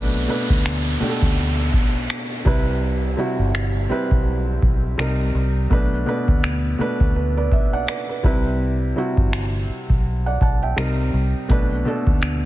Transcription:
Already playing: B1 B2 A3 D4 B4, downlifter
0.28 B2 A3 D4 B4
0.50 D2, kick
0.66 finger snap
1.00 B2 A3 D4 G4, muted fingered electric bass stroke
1.09 A4
1.22 D2, kick
1.73 B1, kick
2.10 finger snap
2.45 C2 C3 G3 E4 B4, kick
3.17 C3 G3 E4 F#4
3.39 G1
3.55 finger snap
3.89 G3 C4 E4 B4, muted fingered electric bass stroke
4.11 B1, kick
4.63 B1, kick
4.98 C2 C3 G3 D#4 A#4, finger snap
5.35 C2
5.70 B1 B2 A3 D4 B4, kick
6.06 B2 A3 D4 B4
6.28 D2, kick
6.44 finger snap
6.79 B2 A3 D4 B4, muted fingered electric bass stroke
7.00 D2, kick
7.16 B4
7.37 B4 D5
7.52 B1 E5, kick
7.73 D5 F#5
7.88 B4, finger snap
8.09 B4
8.23 C2 C3 G3 E4 B4, kick
8.96 C3 G3 E4 F#4
9.17 G1, kick
9.33 finger snap
9.69 muted fingered electric bass stroke
9.90 B1, kick
10.26 D5 F#5
10.41 B1 F#5 A5, kick
10.63 E5 G5
10.76 C2 C3 G3 D#4 A#4, finger snap
11.14 C2
11.49 B1 B2 A3 D4 B4, kick, closed hi-hat
11.85 B2 A3 D4 A4
12.07 D2, kick
12.22 finger snap, closed hi-hat

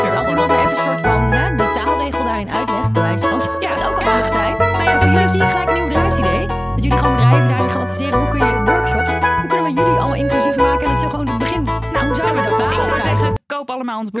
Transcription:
Already playing: G#1 D#4 F#4 B4
0.02 E5
0.10 E5
0.17 E5
0.22 E2 E5
0.32 E5
0.37 E4 G#4 B4
0.49 E4 G#4 B4 E5
0.57 E5
0.64 E3 E5
0.72 E5
0.77 E4 G#4 C#5 E5
0.87 E5
1.04 B1 E4 G#4 A4 B4 F#5
1.32 B4 G#5
1.58 D2 E4 G#4 B4 E5
1.86 E4 G#4 B4
2.13 E4 G#4 B4
2.41 A1
2.54 E4 A4 C#5
2.68 E4 A4 C#5
2.83 A2
2.95 E4 A4 B4 C#5
3.21 E2 E4 A4 C#5
3.31 C#5
3.40 C#5
3.47 C#5
3.55 C#5
3.63 C#5
3.70 C#5
3.77 F#1 E4 A4 C#5
3.85 C#5
3.93 C#5
4.04 E4 A4 C#5 E5
4.14 E5
4.21 E5
4.29 E4 A4 E5
4.33 C#5 E5
4.43 E5
4.59 F#1 A#4 E5
4.74 F#4 A#4 C#5
4.87 F#4 A#4 C#5 F#5
4.95 F#5
5.01 F#2 F#5
5.08 F#5
5.13 F#4 A#4 C#5 F#5
5.24 F#5
5.40 C#2 F#4 A#4 C#5 F#5
5.67 A#4 E5
5.95 E1 E4 F#4 A#4 C#5
6.02 C#5
6.12 C#5
6.18 F#4 C#5
6.23 A#4 C#5
6.33 C#5
6.49 F#4 A#4 C#5
6.77 B1
6.90 F#4 B4 D5
7.04 F#4 B4 D5
7.19 B2
7.30 F#4 B4 C#5 E5
7.58 F#2 F#4 B4 D5
7.67 D5
7.75 D5
7.83 D5
7.89 D5
7.97 D5
8.04 D5
8.11 A1 F#4 B4 D5
8.20 D5
8.28 D5
8.40 F#4 A4 B4 D5 F#5
8.66 F#4 A4 B4 D5 F#5
8.76 F#5
8.84 F#5
8.92 E2 F#5
8.99 F#5
9.07 E4 G#4 B4 F#5
9.21 E4 G#4 B4 G#5
9.38 E3
9.50 E4 G#4 B4
9.76 B1 E4 G#4 B4
10.04 C#5
10.18 C#5
10.31 D2 E4 G#4 B4
10.58 C#2 E4 G#4 B4
10.85 B1 E4 G#4 B4
11.13 A1
11.27 E4 A4 C#5
11.40 E4 A4 B4
11.55 A1
11.67 E4 A4 C#5
11.82 E4 A4 E5
11.95 A1 C#5
12.11 B4
12.22 A1 A4
12.36 E4 A4 C#5
12.49 E4 A4 C#5
12.64 F#1
12.76 E4 A4 B4 C#5
12.92 C#5
13.04 G#1 E4 A4 B4
13.20 A4
13.31 F#1

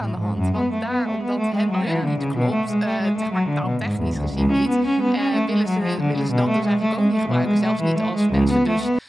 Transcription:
0.02 A2
0.20 G#2
0.37 F#2
0.56 B3
0.72 A3
0.90 B3
1.06 A3
1.23 B3
1.39 A3
1.55 G#3
1.71 F#3
1.88 E3
2.04 D3
2.20 C#3
2.36 B2
2.53 A3
2.70 G#3
2.86 A3
3.02 G#3
3.18 A3
3.33 F#3
3.48 D3
3.65 B2
3.83 G#2
4.00 E2
4.17 D2
4.33 C#2
4.52 C#4
4.68 B3
4.86 C#4
5.02 B3
5.18 C#4
5.34 A3
5.50 G#3
5.67 F#3
5.83 F3
6.00 D3
6.16 C#3
6.32 B2
6.49 A3
6.66 G#3
6.82 A3
6.98 G#3
7.15 A3
7.30 B2
7.47 G#3
7.64 A3
7.82 E3
7.98 A3
8.16 G#3
8.33 C#2
8.51 B3
8.68 A3
8.84 B3

